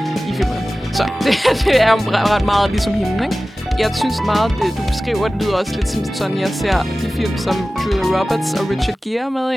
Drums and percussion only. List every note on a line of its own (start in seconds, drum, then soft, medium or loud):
0.04 snare soft
0.16 snare loud
0.16 closed hi-hat medium
0.42 kick loud
0.42 open hi-hat medium
0.68 closed hi-hat medium
0.83 snare soft
0.95 closed hi-hat medium
1.21 snare loud
1.21 closed hi-hat medium
1.47 closed hi-hat medium
1.61 kick medium
1.73 closed hi-hat medium
1.99 closed hi-hat medium
2.25 snare loud
2.25 closed hi-hat medium
2.40 kick medium
2.52 snare medium
2.66 floor tom medium
2.78 kick loud
2.78 closed hi-hat medium
2.78 crash medium
3.05 closed hi-hat medium
3.31 snare medium
3.31 closed hi-hat medium
3.46 snare soft
3.58 closed hi-hat medium
3.71 kick medium
3.83 closed hi-hat medium
4.10 closed hi-hat medium
4.24 snare soft
4.35 snare loud
4.35 closed hi-hat medium
4.50 kick medium
4.62 open hi-hat medium
4.88 kick loud
4.88 closed hi-hat medium
5.14 closed hi-hat medium
5.41 snare loud
5.41 closed hi-hat medium
5.55 snare soft
5.67 closed hi-hat medium
5.82 kick medium
5.94 closed hi-hat medium
6.20 closed hi-hat medium
6.45 snare loud
6.45 closed hi-hat medium
6.72 kick medium
6.72 open hi-hat medium
6.99 closed hi-hat medium
7.25 closed hi-hat medium
7.51 snare loud
7.51 closed hi-hat medium
7.78 snare soft
7.78 closed hi-hat medium
7.91 kick medium
7.91 snare soft
8.04 closed hi-hat medium
8.30 closed hi-hat medium
8.56 snare loud
8.56 closed hi-hat medium
8.81 kick medium
8.81 open hi-hat medium